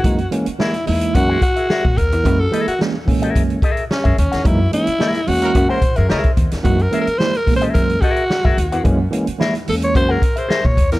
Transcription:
<<
  \new Staff \with { instrumentName = "Clean electric guitar" } { \time 4/4 \key fis \mixolydian \tempo 4 = 109 r4 <gis' ais' e''>16 r4 <gis' ais' fis''>16 r16 <gis' ais' e''>16 <gis' ais' e''>16 r8. | r8 <gis' ais' e''>16 r4 <gis' ais' e''>16 r8 <gis' ais' e''>16 r8 <gis' ais' e''>16 r16 <gis' ais' fis''>16 | r4 <gis' ais' e''>16 r4 <gis' ais' fis''>16 r16 <gis' ais' e''>16 <gis' ais' e''>16 r8. | r8 <gis' ais' e''>16 r4 <gis' ais' e''>16 r8 <gis' ais' e''>16 r8 <gis' ais' e''>16 r16 <gis' ais' fis''>16 |
r4 <gis' ais' e''>16 r4 <gis' ais' fis''>16 r16 <gis' ais' e''>16 <gis' ais' e''>16 r8. | }
  \new Staff \with { instrumentName = "Alto saxophone" } { \time 4/4 \key fis \mixolydian fis'8 r8 e'8 e'8 fis'8 fis'4 ais'8~ | ais'16 a'8 fis'8 r4. r16 cis'8 cis'8 | e'8 e'4 fis'8. bis'8 ais'8 r8. | \tuplet 3/2 { fis'8 ais'8 ais'8 bis'8 ais'8 bis'8 } ais'8 fis'4. |
r4. a'16 cis''16 bis'16 ais'8 bis'8 cis''8 ais'16 | }
  \new Staff \with { instrumentName = "Horn section" } { \time 4/4 \key fis \mixolydian r1 | r1 | r4. r16 <e ais cis' ais'>16 r16 <e ais cis' ais'>16 r8 <e ais cis' ais'>8 r8 | r1 |
r1 | }
  \new Staff \with { instrumentName = "Tine electric piano" } { \time 4/4 \key fis \mixolydian <e gis ais dis'>16 r16 <e gis ais cis'>16 r16 <e gis ais e'>16 r16 <e gis ais dis'>4 r4. | <e gis ais e'>16 r16 <e gis ais e'>16 r16 <e gis ais cis'>16 r16 <e gis ais cis'>4 r4. | <e gis ais dis'>16 r16 <e gis ais cis'>16 r16 <e gis ais e'>16 r16 <e gis ais cis'>4 r4. | <e gis ais dis'>16 r16 <e gis ais cis'>16 r16 <e gis ais e'>16 r16 <e gis ais b cis'>4 r4. |
<e gis ais cis'>16 r16 <e gis ais cis'>16 r16 <e gis ais e'>16 r16 <e gis ais bis cis'>4 r4. | }
  \new Staff \with { instrumentName = "Upright bass" } { \clef bass \time 4/4 \key fis \mixolydian fis,8 r4 e,8 fis,8 r8. ais,16 dis,16 e,16 | fis,8 r4 ais,8 fis,8 r8. fis,16 dis,16 e,16 | fis,8 r4 e,8 fis,16 r16 ais,16 fis,16 cis,16 r16 dis,16 e,16 | fis,8 r4 ais,8 fis,8 r8. fis,16 dis,16 e,16 |
fis,8 r4 e,8 fis,8 r8. ais,16 dis,16 e,16 | }
  \new DrumStaff \with { instrumentName = "Drums" } \drummode { \time 4/4 <hh bd>16 hh16 hh16 hh16 sn16 hh16 hho16 hh16 <hh bd>8 <hh bd>16 hh16 sn16 bd16 <hh bd>16 hh16 | <hh bd>8 hh16 hh16 sn8 <hho bd>16 hh16 <hh bd>16 hh16 <hh bd>16 hh16 sn16 <hh bd>16 hh16 <hh sn>16 | <hh bd>8 hh16 hh16 sn16 hh16 hho16 hh16 <hh bd>8 <hh bd>16 hh16 sn16 <hh bd>16 <hh bd>16 <hh sn>16 | <hh bd>16 hh16 hh16 hh16 sn16 hh16 <hho bd>16 hh16 <hh bd>16 hh16 <hh bd>16 hh16 sn16 bd16 hh16 hh16 |
<hh bd>8 hh16 hh16 sn16 hh16 hho16 hh16 <hh bd>8 <hh bd>16 hh16 sn16 bd16 <hh bd>16 <hh sn>16 | }
>>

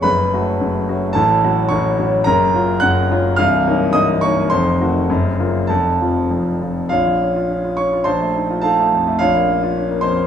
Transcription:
<<
  \new Staff \with { instrumentName = "Grand piano" } { \time 2/4 \key fis \minor \tempo 4 = 106 <b' b''>2 | <a' a''>4 <cis'' cis'''>8 r8 | \key bes \minor <bes' bes''>4 <ges'' ges'''>4 | <f'' f'''>4 <ees'' ees'''>8 <des'' des'''>8 |
<c'' c'''>2 | <a' a''>4 r4 | <f' des'' f''>4. <des'' des'''>8 | <c'' a'' c'''>4 <a' f'' a''>4 |
<f' des'' f''>4. <c'' c'''>8 | }
  \new Staff \with { instrumentName = "Grand piano" } { \time 2/4 \key fis \minor <fis,, fis,>8 <a cis' fis'>8 <fis,, fis,>8 <a cis' fis'>8 | <a,, a,>8 <fis cis' fis'>8 <a,, a,>8 <fis cis' fis'>8 | \key bes \minor <ges,, ges,>8 <ges des' f'>8 <ges,, ges,>8 <ges des' f'>8 | <c,, c,>8 <ges bes ees'>8 <c,, c,>8 <ges bes ees'>8 |
<f,, f,>8 <ees a ges'>8 <ges,, ges,>8 <des bes f'>8 | <f,, f,>8 <f c' f'>8 <f,, f,>8 <f c' f'>8 | bes,,16 f16 des'16 f'16 des'16 f'16 des'16 f'16 | bes,,16 a16 ees'16 f'16 ees'16 a16 f,16 a16 |
bes,,16 bes16 des'16 f'16 des'16 bes16 f,16 bes16 | }
>>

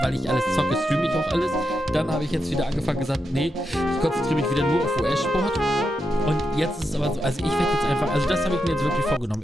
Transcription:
<<
  \new Staff \with { instrumentName = "Trumpet" } { \time 9/8 \key bes \minor \tempo 4. = 98 r8 c''4 ees''4. c''4.~ | c''4 r2. r8 | \key f \minor g'8 aes'32 bes'32 aes'16 bes'8 c''8 bes'8 c''8 des''8 c''8 bes'8 | aes'8 bes'8 aes'2 r4. |
aes'4. c''8 ees''8 des''8 c''4 ees''8 | }
  \new Staff \with { instrumentName = "Alto saxophone" } { \time 9/8 \key bes \minor r1 r8 | r1 r8 | \key f \minor c'8 f'32 g'32 f'16 f'8 aes'8 f'8 aes'8 aes'8 aes'8 g'8 | f'8 g'8 f'2 r4. |
f'4. aes'8 c''8 bes'8 aes'4 c''8 | }
  \new Staff \with { instrumentName = "Euphonium" } { \clef bass \time 9/8 \key bes \minor r8 ees'8 r8 ees'8 r8 ees'8 r8 ees'8 ees'8 | r8 des'8 r8 des'8 r8 des'8 r8 des'8 des'8 | \key f \minor r8 aes8 r8 aes8 r8 aes8 r8 aes8 aes8 | r8 aes8 r8 aes8 r8 aes8 r8 aes8 aes8 |
r8 aes8 r8 aes8 r8 aes8 r8 aes8 aes8 | }
  \new Staff \with { instrumentName = "Trombone" } { \clef bass \time 9/8 \key bes \minor r8 ges8 r8 ges8 r8 ges8 r8 ges8 ges8 | r8 f8 r8 f8 r8 f8 r8 f8 f8 | \key f \minor r8 f8 r8 f8 r8 f8 r8 f8 f8 | r8 f8 r8 f8 r8 f8 r8 f8 f8 |
r8 f8 r8 f8 r8 f8 r8 f8 f8 | }
  \new Staff \with { instrumentName = "Tuba" } { \clef bass \time 9/8 \key bes \minor c,4 ges,4 c,4 ges,4. | bes,,4 f,4 bes,,4 f,4. | \key f \minor f,4 c,4 f,4 c,4. | des,4 aes,,4 des,4 aes,,4. |
f,4 c,4 f,4 c,4. | }
  \new DrumStaff \with { instrumentName = "Drums" } \drummode { \time 9/8 bd8 sn8 sn16 sn16 sn16 sn16 sn8 sn16 sn16 bd16 sn16 sn16 sn16 sn8 | bd8 sn16 sn16 sn16 sn16 sn16 sn16 <bd sn>16 sn8 sn16 bd16 sn16 sn8 sn16 sn16 | bd16 sn16 sn8 sn16 sn16 sn16 sn16 <bd sn>16 sn16 sn8 bd16 sn16 sn8 sn16 sn16 | bd16 sn16 sn8 sn16 sn16 sn16 sn16 <bd sn>16 sn16 sn8 bd16 sn16 sn8 sn16 sn16 |
bd16 sn16 sn8 sn16 sn16 sn16 sn16 <bd sn>16 sn16 sn8 bd16 sn16 sn8 sn8 | }
>>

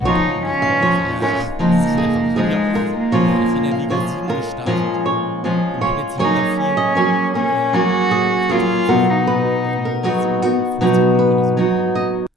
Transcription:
<<
  \new Staff \with { instrumentName = "Nylon-string guitar" } { \time 4/4 \key des \mixolydian \tempo 4 = 78 des''8 r16 f''16 des''8 bes'16 r8. aes'16 r16 aes'16 r16 bes'16 r16 | des''8 r16 f''16 des''8 bes'16 r8. des''8 r8 des''16 r16 | des''8 r16 ees''16 des''8 bes'16 r8. aes'16 r16 aes'16 r16 bes'16 r16 | ces''8 r16 bes'16 aes'8 bes'16 r8. ces''8 r8 ees''16 r16 | }
  \new Staff \with { instrumentName = "Cello" } { \time 4/4 \key des \mixolydian ees'8 des'4 des'8 bes4 aes8. bes16~ | bes4~ bes16 r2 r8. | ees'8 des'4 des'8 ges'4 f'8. ees'16~ | ees'4~ ees'16 r2 r8. | }
  \new Staff \with { instrumentName = "Steel-string acoustic guitar" } { \time 4/4 \key des \mixolydian <des f aes ees' f'>4 <f aes ees' f'>8 <aes ees' f'>8 <des f aes ees' f'>4 <f aes ees' f'>8 <aes ees' f'>8 | <bes, f aes des' f'>4 <f aes des' f'>8 <aes des' f'>8 <bes, f aes des' f'>4 <f aes des' f'>8 <aes des' f'>8 | <ges bes des' aes'>4 <ges bes des' aes'>8 <bes des' aes'>8 <ges bes des' aes'>4 <ges bes des' aes'>8 <ces ges ces' ees' ges'>8~ | <ces ges ces' ees' ges'>4 <ges ces' ees' ges'>8 <ces' ees' ges'>8 <ces ges ces' ees' ges'>4 <ges ces' ees' ges'>4 | }
>>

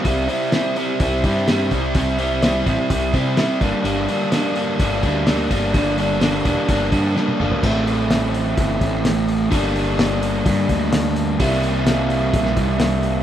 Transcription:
<<
  \new Staff \with { instrumentName = "Overdriven electric guitar" } { \clef bass \time 4/4 \key g \dorian \tempo 4 = 127 <c g c' e'>8 <c g c' e'>8 <c g c' e'>8 <c g c' e'>8 <c g c' e'>8 <c g c' e'>8 <c g c' e'>8 <c g c' e'>8 | <c g c' e'>8 <c g c' e'>8 <c g c' e'>8 <c g c' e'>8 <c g c' e'>8 <c g c' e'>8 <c g c' e'>8 <g, d g bes d'>8 | <g, d g bes d'>8 <g, d g bes d'>8 <g, d g bes d'>8 <g, d g bes d'>8 <g, d g bes d'>8 <g, d g bes d'>8 <g, d g bes d'>8 <g, d g bes d'>8 | <g, d g bes d'>8 <g, d g bes d'>8 <g, d g bes d'>8 <g, d g bes d'>8 <g, d g bes d'>8 <g, d g bes d'>8 <g, d g bes d'>8 <g, d g bes d'>8 |
<a, e a c' e'>1 | <g, d g bes d'>1 | <c g bes e'>1 | }
  \new Staff \with { instrumentName = "Picked electric bass" } { \clef bass \time 4/4 \key g \dorian c,8 r4. c,8 g,4 c,8 | c,4. a,,16 r16 c,8 c8 r8 g,,16 r16 | g,,8 r4. g,,8 d,4 g,,8 | g,,4. e,,16 r16 g,,8 g,8 r8 g,,16 r16 |
a,,2 g,,8 a,,4. | g,,2 g,8 d,4. | c,2 bes,,8 c,4. | }
  \new DrumStaff \with { instrumentName = "Drums" } \drummode { \time 4/4 <hho bd>8 hho8 <hho sn>8 hho8 <hho bd>8 <hho bd>8 <hho sn>8 <hho bd>8 | <hho bd>8 hho8 <hho sn>8 <hho bd>8 <hho bd>8 <hho bd>8 <hho sn>8 <hho bd>8 | hho8 hho8 <hho sn>8 hho8 <hho bd>8 <hho bd>8 <hho sn>8 <hho bd>8 | <hho bd>8 hho8 <hho sn>8 <hho bd>8 <hho bd>8 <hho bd>8 sn16 tommh16 toml16 tomfh16 |
<cymc bd>8 hho8 <hho sn>8 hho8 <hho bd>8 <hho bd>8 <hho sn>8 hho8 | <hho bd>8 hho8 <hho sn>8 hho8 <hho bd>8 <hho bd>8 <hho sn>8 hho8 | <hho bd>8 hho8 <hho sn>8 hho8 <hho bd>16 sn16 <hho bd>8 <hho sn>8 hho8 | }
>>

